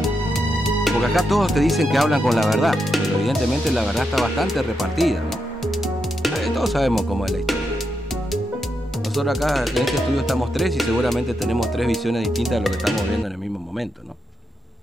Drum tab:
HH |x--------x--------x-----x--------x--------x-----|x--------x--------x--x--x-----x-x-x----x--------|x--------x--------x-----x--------x--------x-----|x--------x--------x--x--x-----x-x-x----x--------|
SD |------------------------o-----------------------|------------------------------r-----o-----------|------------------------o-----------------------|------------------------------------o-----------|

HH |x--------x--------x-----x--------x--------x-----|x--------x--------x--x--x-----x-x-x----x--------|x--------x--------x-----x--------x--------x-----|x--------x--------x--x--x-----x-x-x----x--------|
SD |------------------------o-----------------------|------------------------------------o--o--o--o--|------------------------o-----------------------|------------------------------r-----o-----------|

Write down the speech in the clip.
porque acá todos te dicen que hablan con la verdad, pero evidentemente la verdad está bastante repartida, ¿no? Todos sabemos cómo es la historia. Nosotros acá en este estudio estamos tres y seguramente tenemos tres visiones distintas de lo que estamos viendo en el mismo momento, ¿no?